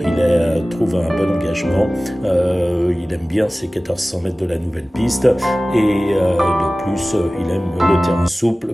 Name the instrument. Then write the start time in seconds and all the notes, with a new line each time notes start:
grand piano
0.04 A#1 E5
0.59 F3
1.10 D4 G#4 D5
1.62 C2 E3 C4 D4 G4 C5
4.94 C2
5.42 G3 C5 F5 A5 C6
5.92 E4
6.39 G4 D5 G5 B5 D6
6.88 E4
7.35 B3
7.80 F2 E5 A5 C6 E6